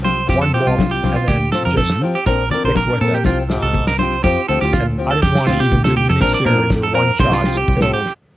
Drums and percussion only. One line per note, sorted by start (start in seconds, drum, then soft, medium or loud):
0.05 high conga medium
0.29 kick medium
0.29 snare medium
0.29 muted conga soft
0.78 kick medium
0.78 snare medium
0.78 muted conga soft
0.78 high conga medium
1.04 snare soft
1.04 high conga medium
1.28 kick medium
1.28 snare medium
1.28 muted conga soft
1.52 snare medium
1.52 muted conga soft
1.77 kick medium
1.77 snare soft
1.77 high conga medium
1.90 snare medium
2.26 kick medium
2.26 snare medium
2.26 muted conga soft
2.51 low conga medium
2.75 kick medium
2.75 snare medium
2.75 muted conga soft
2.75 high conga medium
3.24 kick medium
3.24 snare medium
3.24 muted conga soft
3.24 high conga medium
3.50 snare medium
3.73 kick medium
3.73 low conga medium
3.87 snare medium
3.99 high conga medium
4.24 kick medium
4.24 snare medium
4.62 snare soft
4.73 kick medium
4.73 snare medium
5.23 kick medium
5.23 snare medium
5.35 snare medium
5.47 snare medium
5.72 kick medium
5.85 snare medium
6.10 snare soft
6.21 kick medium
6.21 snare medium
6.34 snare soft
6.70 kick medium
6.70 snare medium
7.19 kick medium
7.19 snare medium
7.32 snare medium
7.44 snare medium
7.68 kick medium
7.81 snare medium
8.06 snare soft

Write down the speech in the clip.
one book, and then just stick with it. Um, and I didn't want to even do miniseries or one shots till